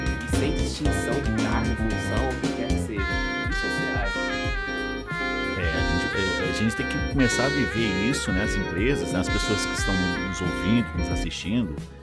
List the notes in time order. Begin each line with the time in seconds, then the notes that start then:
Already playing: C2 D#3 G3 C4 D#4 F4 A#4
0.06 kick, hi-hat pedal, ride
0.21 ride
0.33 G2 D3 G3 C4 F4 A4, snare, ride
0.59 C2, kick, hi-hat pedal, ride
0.74 snare, ride
0.85 G2 D#3 G3 C4 D#4 F4 A4, kick, ride
0.99 muted fingered electric bass stroke
1.12 C2, hi-hat pedal, ride
1.24 A2 G4, kick, ride
1.36 D3 G3 C4 F4 A#4, snare, ride
1.52 kick
1.64 D#4, hi-hat pedal, ride
1.79 A2
1.89 G2 D#3 G3 C4 F4 A#4, ride
2.04 G2
2.17 C2, kick, hi-hat pedal, ride
2.30 snare, ride
2.42 D3 G3 C4 F4 G4, snare, ride
2.59 muted fingered electric bass stroke
2.70 F2, kick, hi-hat pedal, ride
2.97 F4
3.09 D3 G3 C4 F4 A#4
3.50 G4
3.62 D3 G3 C4 F4 A#4
4.03 A#4
4.15 D3 G3 C4 F4 C5
4.30 G#4
4.55 G4
4.67 D3 G3 C4 F4 A#4
5.07 F4
5.19 D3 G3 C4 F4 G4
5.61 G4
5.73 D3 G3 C4 F4 A#4
6.13 A#4
6.25 D3 G3 C4 F4 C5
6.40 G#4
6.67 G4
6.78 D3 G3 C4 F4 A#4
7.19 F#4
7.30 D#3 G#3 C#4 F#4 A#4
7.72 G#4
7.83 D#3 G#3 C#4 F#4 A#4
8.13 A#4
8.25 F#4
8.37 D#3 G#3 C#4 F#4 A#4
8.65 D#4
8.89 D#3 G#3 C#4 F#4 G#4
9.01 D3 G3 C4 F4 A#4
9.26 F4
9.41 D3 G3 C4 F4 A#4
9.78 G4
9.93 D3 G3 C4 F4 A#4
10.17 F4
10.45 D3 G3 C4 F4 A#4
10.98 D3 G3 C4 F4 A#4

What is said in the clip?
e sem distinção de cargo, função ou quem quer que seja. Isso é ser ágil. É, a gente, é, a gente tem que começar a viver isso, né? As empresas, né? as pessoas que estão nos ouvindo, nos assistindo,